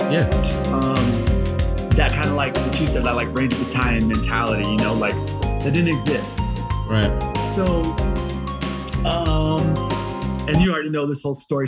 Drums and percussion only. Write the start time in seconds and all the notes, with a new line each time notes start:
0.00 closed hi-hat
0.18 closed hi-hat
0.32 kick, closed hi-hat
0.51 snare, closed hi-hat
0.64 closed hi-hat
0.82 closed hi-hat
0.96 snare, closed hi-hat
1.13 closed hi-hat
1.27 kick, closed hi-hat
1.46 closed hi-hat
1.59 kick, closed hi-hat
1.78 closed hi-hat
1.91 kick, closed hi-hat
2.09 closed hi-hat
2.23 closed hi-hat
2.55 snare, closed hi-hat
2.72 snare, closed hi-hat
2.87 kick, closed hi-hat
3.05 snare, closed hi-hat
3.19 closed hi-hat
3.37 closed hi-hat
3.51 snare, closed hi-hat
3.68 closed hi-hat
3.82 kick, closed hi-hat
4.01 closed hi-hat
4.15 kick, closed hi-hat
4.47 closed hi-hat
4.64 closed hi-hat
4.78 snare, closed hi-hat
4.96 closed hi-hat
5.10 closed hi-hat
5.27 closed hi-hat
5.42 kick, closed hi-hat
5.60 snare, closed hi-hat
5.75 closed hi-hat
5.93 closed hi-hat
6.06 snare, closed hi-hat
6.24 closed hi-hat
6.38 kick, closed hi-hat
6.56 closed hi-hat
6.70 kick, closed hi-hat
7.03 kick, closed hi-hat
7.21 closed hi-hat
7.35 snare, closed hi-hat
7.52 closed hi-hat
7.66 kick, closed hi-hat
7.84 closed hi-hat
7.98 kick, closed hi-hat
8.16 snare, closed hi-hat
8.29 closed hi-hat
8.47 closed hi-hat
8.61 snare, closed hi-hat
8.79 closed hi-hat
8.93 kick, closed hi-hat
9.11 closed hi-hat
9.26 kick, closed hi-hat
9.58 closed hi-hat
9.76 closed hi-hat
9.90 snare, closed hi-hat
10.07 closed hi-hat
10.22 closed hi-hat
10.39 closed hi-hat
10.54 kick, closed hi-hat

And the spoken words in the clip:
Yeah. Um, that kind of like what you said, like, like Ranger Battalion mentality, you know, like that didn't exist. Right. So, um, and you already know this whole story.